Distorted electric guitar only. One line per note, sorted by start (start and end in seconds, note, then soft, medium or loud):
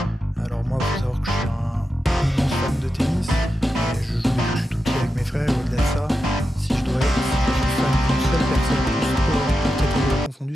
0.81 0.94 G2 medium
0.81 0.94 D3 loud
0.81 0.94 G3 loud
1.28 1.40 G2 medium
1.28 1.41 D3 medium
1.28 1.41 G3 loud
2.06 2.18 F2 medium
2.06 2.19 C3 loud
2.06 2.19 F3 loud
2.51 2.64 F2 medium
2.51 2.65 C3 medium
2.51 2.65 F3 medium
3.29 3.42 A2 loud
3.29 3.43 E3 medium
3.29 3.43 A3 loud
3.76 3.89 A2 medium
3.76 3.89 E3 medium
3.76 3.89 A3 medium
4.38 4.51 F2 medium
4.38 4.52 C3 loud
4.38 4.52 F3 loud
4.86 4.98 F2 medium
4.86 4.99 C3 medium
4.86 4.99 F3 loud
5.78 5.90 G2 loud
5.78 5.91 D3 loud
5.78 5.91 G3 loud
6.24 6.36 G2 medium
6.24 6.37 D3 loud
6.24 6.37 G3 medium
7.01 7.30 C3 loud
7.01 7.31 G3 loud
7.01 7.32 C4 loud
7.31 7.48 C3 medium
7.31 7.47 G3 medium
7.31 7.46 C4 medium
7.47 7.60 C3 medium
7.47 7.62 G3 medium
7.47 7.61 C4 medium
7.61 7.91 C3 medium
7.61 7.92 G3 loud
7.61 7.92 C4 medium
7.92 8.09 C3 medium
7.92 8.09 G3 medium
7.92 8.07 C4 medium
8.09 8.23 C3 medium
8.09 8.24 G3 medium
8.09 8.24 C4 medium
8.24 8.53 C3 loud
8.24 8.55 G3 loud
8.24 8.55 C4 loud
8.55 8.70 C3 medium
8.55 8.70 G3 medium
8.55 8.69 C4 medium
8.70 8.84 C3 medium
8.70 8.85 G3 medium
8.70 8.86 C4 medium
8.85 9.14 C3 medium
8.85 9.16 G3 loud
8.85 9.16 C4 loud
9.15 9.32 C3 medium
9.15 9.32 G3 medium
9.15 9.31 C4 loud
9.32 9.47 C3 medium
9.32 9.48 G3 medium
9.32 9.47 C4 loud
9.47 9.78 G2 loud
9.47 9.78 D3 loud
9.47 9.80 G3 loud
9.79 9.95 G2 medium
9.79 9.94 D3 medium
9.79 9.94 G3 medium
9.94 10.09 G2 medium
9.94 10.10 D3 medium
9.94 10.10 G3 medium
10.10 10.26 G2 medium
10.10 10.26 D3 loud
10.10 10.26 G3 loud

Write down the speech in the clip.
Alors moi, il faut savoir que je suis un immense fan de tennis et je joue depuis que je suis tout petit avec mes frères. Et au-delà de ça, si je dois, si je suis fan d'une seule personne, tout sport, toute catégorie confondue,